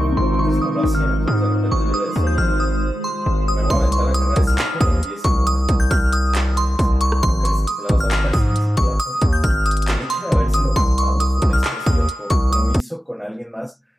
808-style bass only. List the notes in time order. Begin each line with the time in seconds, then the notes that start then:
Already playing: C2
0.17 G#1
0.83 G#1
1.27 G#2
1.72 G#1
2.16 D#2
2.38 G#1
3.26 G#1
3.70 C2
4.36 C2
4.81 D#2
5.24 C2
5.69 C2
5.91 C2
6.79 C2
7.23 G#1
7.89 G#1
8.33 G#2
8.77 G#1
9.22 D#2
9.44 G#1
10.32 G#1
10.76 C2
11.42 C2
11.86 D#2
12.30 C2
12.75 C2